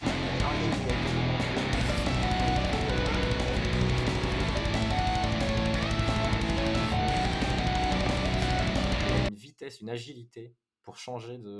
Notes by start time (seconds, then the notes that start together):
0.06 F1 F2 C3 F3, snare, crash
0.23 crash
0.39 D1 D2 A2 D3, kick, crash
0.56 crash
0.72 B0 B1 F#2, snare, crash
0.89 E1 E2 B2 E3, kick, crash
1.06 snare
1.39 B0 B1 F#2 B2, snare
1.55 C1 C2 G2 C3, snare
1.72 B0 B1 F#2 B2, kick, crash
1.81 kick
1.89 A1 D5, kick, crash
1.98 kick
2.06 B0 E5, kick, snare, crash
2.15 kick
2.22 A1 B1 F#2 B2 F#5, kick, crash
2.31 kick
2.40 B1, kick, crash
2.48 kick
2.55 B0 B1 F#2 B2 D5, kick, crash
2.65 kick
2.72 F#1 B1 F#2 B2 A4, kick, snare, crash
2.81 kick
2.89 B0 B4, kick, crash
2.98 kick
3.06 B0 B1 F#2 B2 B4, kick, crash
3.15 kick
3.23 A1, kick, crash
3.31 kick
3.40 B0, kick, snare, crash
3.48 kick
3.55 A1 B1 F#2 B2, kick, crash
3.65 kick
3.73 B1, kick, crash
3.81 kick
3.89 B0 B1 F#2 B2, kick, crash
3.98 kick
4.06 F#1 B1 F#2 B2, kick, snare, crash
4.15 kick
4.24 B0, kick, crash
4.32 kick
4.39 A1 A2 E3 A3, kick, crash
4.49 kick
4.56 G1 D5, kick, crash
4.65 kick
4.74 A1 E5, kick, snare, crash
4.82 kick
4.90 G1 A2 E3 A3 F#5, kick, crash
4.99 kick
5.07 A1, kick, crash
5.15 kick
5.23 A1 A2 E3 A3 D5, kick, crash
5.32 kick
5.40 E1 A2 E3 A3 C#5, kick, snare, crash
5.49 kick
5.57 A1 C#5, kick, crash
5.66 kick
5.73 A1 A2 E3 A3 E5, kick, crash
5.83 kick
5.91 G1, kick, crash
5.99 kick
6.08 A1, kick, snare, crash
6.16 kick
6.24 G1 A2 E3 A3, kick, crash
6.33 kick
6.41 A1, kick, crash
6.50 kick
6.57 A1 A2 E3 A3 C#5, kick, crash
6.67 kick
6.74 E1 A2 E3 A3 E5, kick, snare
6.91 C#1 F#5, floor tom
7.07 B0 B1 F#2 B2, kick, crash
7.17 kick
7.25 A1 G5, kick, crash
7.33 kick
7.42 B0, kick, snare, crash
7.50 kick
7.58 A1 B1 F#2 B2 F#5, kick, crash
7.67 kick
7.75 B1, kick, crash
7.84 kick
7.91 B0 B1 F#2 B2 D5, kick, crash
8.01 kick
8.08 F#1 B1 F#2 B2, kick, snare, crash
8.17 kick
8.26 B0 E5, kick, crash
8.34 kick
8.41 B0 B1 F#2 B2 F#5, kick, crash
8.51 kick
8.58 A1 E5, kick, crash
8.67 kick
8.75 B0 D5, kick, snare, crash
8.84 kick
8.92 A1 B1 F#2 B2, kick, crash
9.01 kick
9.09 B1, kick, crash
9.17 kick
9.25 B2